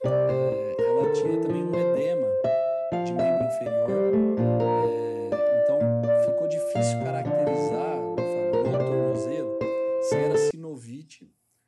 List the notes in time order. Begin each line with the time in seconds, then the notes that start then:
0.04 C3 D5
0.29 C5
0.52 muted steel-string acoustic guitar stroke
0.79 A#4
1.00 D3 A4
1.25 E3
1.49 F3
1.73 C5
1.97 muted steel-string acoustic guitar stroke
2.44 E5, muted steel-string acoustic guitar stroke
2.92 F3 F5
3.19 E5
3.40 muted steel-string acoustic guitar stroke
3.66 D5
3.88 G3 C5
4.13 A3
4.37 A#2 F3 D4 F4 C5
4.60 A#4
4.84 muted steel-string acoustic guitar stroke
5.32 D5, muted steel-string acoustic guitar stroke
5.80 A#2
6.03 D5
6.27 muted steel-string acoustic guitar stroke
6.75 A#2 F5
7.01 C3
7.25 D3 F3 D4 F4
7.47 A4
7.71 muted steel-string acoustic guitar stroke
8.17 C5, muted steel-string acoustic guitar stroke
8.53 A#4
8.65 C3 C5
8.74 D5
8.80 C5
8.91 E4
9.14 muted steel-string acoustic guitar stroke
9.61 C5, muted steel-string acoustic guitar stroke
10.12 D3 A4
10.34 A4